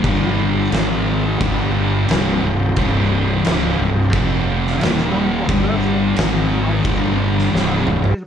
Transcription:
<<
  \new Staff \with { instrumentName = "Tonewheel organ" } { \time 4/4 \key c \minor \tempo 4 = 88 <g d' g'>4 <aes ees' bes'>4 <g d' g'>4 <c' c''>4~ | <c' c''>2 f4 <ees bes f'>4 | <g d' g'>4 <aes ees' bes'>4 <g d' g'>4 <c' c''>4 | }
  \new Staff \with { instrumentName = "Distorted electric guitar" } { \clef bass \time 4/4 \key c \minor <g, d g>4 <aes, ees aes>4 <g, d g>4 <c, g, c>8 <c, g,>8 | <c, g, c>4 <des, aes, des>8 <c, g,>8 <f, c f>4 <ees, bes, ees>4 | <g, d g>4 <aes, ees aes>4 <g, d g>4 <c, g, c>8 <c, g,>8 | }
  \new Staff \with { instrumentName = "Distorted electric guitar" } { \clef bass \time 4/4 \key c \minor <g, d g>4 <aes, ees aes>4 <g, d g>4 <c, g, c>8 <c, g,>8 | <c, g, c>4 <des, aes, des>8 <c, g,>8 <f, c f>4 <ees, bes, ees>4 | <g, d g>4 <aes, ees aes>4 <g, d g>4 <c, g, c>8 <c, g,>8 | }
  \new Staff \with { instrumentName = "Fingered electric bass" } { \clef bass \time 4/4 \key c \minor g,,4 aes,,4 g,,4 c,,8 c,,8 | c,,4 des,,8 c,,8 f,,4 ees,,4 | g,,4 aes,,4 g,,4 c,,8 c,,8 | }
  \new DrumStaff \with { instrumentName = "Drums" } \drummode { \time 4/4 <cymc bd>4 <cymc sn>4 <cymc bd>4 <cymc sn>4 | <cymc bd>4 <cymc sn>4 <cymc bd>8. sn16 <cymc sn>4 | <cymc bd>4 <cymc sn>4 <cymc bd>8. sn16 sn8 toml16 tomfh16 | }
>>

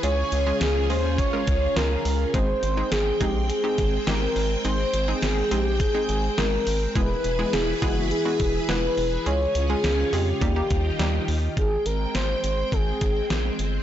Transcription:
<<
  \new Staff \with { instrumentName = "Soft synth lead" } { \time 4/4 \key aes \major \tempo 4 = 104 des''4 aes'8 c''8 des''4 bes'4 | c''4 aes'8 g'8 aes'4 bes'4 | c''4 aes'8 g'8 aes'4 bes'4 | b'4 gis'8 ges'8 gis'4 b'4 |
des''8. aes'8. g'2 r8 | aes'8 bes'8 c''8 c''8 aes'4. r8 | }
  \new Staff \with { instrumentName = "String machine" } { \time 4/4 \key aes \major << { <des des'>1 | <aes g''>1~ | <aes g''>1 | <e e' b'>1 |
<des des' aes'>2 <ees ees' g'>2 | <aes g''>1 | } \\ { <f' gis'>1 | c'1~ | c'1 | gis'1 |
f'1 | c'1 | } >> }
  \new Staff \with { instrumentName = "Synth pluck" } { \time 4/4 \key aes \major <aes des' f' aes'>8 r16 <aes des' f' aes'>8 r16 <aes des' f' aes'>8 r16 <aes des' f' bes'>8 r16 <aes des' f' bes'>8 r8 | <aes c' ees' aes'>8 r16 <aes c' ees' aes'>8 r16 <aes c' ees' aes'>8 r16 <aes c' ees' g'>8 r16 <aes c' ees' g'>8 r8 | <aes c' ees' aes'>8 r16 <aes c' ees' aes'>8 r16 <aes c' ees' aes'>8 r16 <aes c' ees' aes'>8 r16 <aes c' ees' aes'>8 r8 | <gis b e' gis'>8 r16 <gis b e' gis'>8 r16 <gis b e' gis'>8 r16 <gis b e' ges'>8 r16 <gis b e' b'>8 r8 |
<aes des' f' aes'>8 r16 <aes des' f' aes'>8 r16 <aes des' f' aes'>8 <g bes ees' g'>16 <g bes ees' g'>8 r16 <g bes ees' g'>8 r8 | r1 | }
  \new Staff \with { instrumentName = "Analog synth bass" } { \clef bass \time 4/4 \key aes \major des,8 des,8 des,8 ees,8. r16 des,8 des,8 des,8 | aes,,8 aes,,8 aes,,8 bes,,8. r16 aes,,8 aes,,8 aes,,8 | aes,,8 aes,,8 aes,,8 bes,,8. r16 aes,,8 aes,,8 aes,,8 | e,,8 e,,8 e,,8 ges,,8. r16 e,,8 e,,8 e,,8 |
des,8 des,8 des,8 f,8 ees,8 ees,8 ees,8 ees,8 | aes,,8 aes,,8 aes,,8 aes,,8 aes,,8 aes,,8 bes,,8 g,,8 | }
  \new DrumStaff \with { instrumentName = "Drums" } \drummode { \time 4/4 hh8 hh8 <hh sn>8 hho8 <hh bd>8 <hh bd>8 <hh sn>8 hho8 | <hh bd>8 hh8 <hh sn>8 <hh bd>8 hh8 <hh bd>8 <hh sn>8 hho8 | hh8 hh8 <hh sn>8 hh8 <hh bd>8 hh8 <hh sn>8 hho8 | <hh bd>8 hh8 <hh sn>8 <hh bd>8 hh8 <hh bd>8 <hh sn>8 hho8 |
hh8 hh8 <hh sn>8 hho8 <hh bd>8 <hh bd>8 <hh sn>8 hho8 | <hh bd>8 hh8 <hh sn>8 hh8 <hh bd>8 <hh bd>8 <hh sn>8 hh8 | }
>>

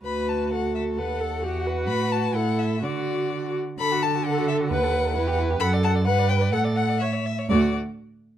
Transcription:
<<
  \new Staff \with { instrumentName = "Violin" } { \time 2/4 \key d \major \tempo 4 = 130 b''8 a''8 fis''8 e''8 | fis''4. r8 | b''8 a''8 fis''8 e''8 | d''4. r8 |
b''8 a''8 fis''8 e''8 | fis''4. r8 | b''8 a''8 fis''8 g''8 | fis''8 fis''8 e''4 |
d''8 r4. | }
  \new Staff \with { instrumentName = "Violin" } { \time 2/4 \key d \major b'4 a'4~ | a'4 fis'4~ | fis'4 e'4 | fis'4. r8 |
a'16 fis'16 a'16 fis'16 a'16 fis'16 a'16 fis'16 | b'16 a'16 b'16 a'16 e'16 g'16 e'16 g'16 | fis''16 d''16 fis''16 d''16 b'16 d''16 b'16 d''16 | fis''16 d''16 fis''16 d''16 e''16 cis''16 e''16 cis''16 |
fis'8 r4. | }
  \new Staff \with { instrumentName = "Viola" } { \time 2/4 \key d \major fis'2 | b'8 a'8 g'8 b'8~ | b'4 a'4 | fis'4. r8 |
r4 a'4 | b'4 b'4 | a'4 b'4 | a'4 cis''8 r8 |
a8 r4. | }
  \new Staff \with { instrumentName = "Cello" } { \clef bass \time 2/4 \key d \major d,2 | dis,4 e,4 | a,4 a,4 | d4. r8 |
d2 | dis,4 e,4 | fis,4 g,4 | a,4. r8 |
d,8 r4. | }
>>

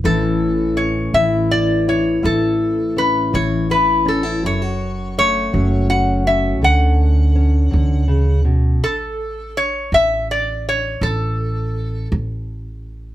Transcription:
<<
  \new Staff \with { instrumentName = "Resonator guitar played with a steel bar" } { \time 6/8 \key a \major \tempo 4. = 55 a'4 cis''8 e''8 d''8 cis''8 | a'4 b'8 cis''8 b'8 a'8 | cis''4 cis''4 fis''8 e''8 | fis''2~ fis''8 r8 |
a'4 cis''8 e''8 d''8 cis''8 | a'4. r4. | }
  \new Staff \with { instrumentName = "Steel-string acoustic guitar" } { \time 6/8 \key a \major << { <e cis' e'>4. e'8 e'8 e'8 | e'4 cis'8 e'8 e'8 cis'16 e'16 | e'16 fis'8. a8 cis'8 fis'8 cis'8 | a'4 cis'2 |
r2. | r2. | } \\ { a,4. e4. | a,4. e4. | fis,4. fis4. | d4. d8 cis8 b,8 |
r2. | r2. | } >> }
  \new Staff \with { instrumentName = "Upright bass" } { \clef bass \time 6/8 \key a \major a,,4. a,,4. | a,,4. a,,4. | fis,,4. fis,,4. | d,4. d,4. |
a,,4. a,,4. | a,,4. a,,4. | }
>>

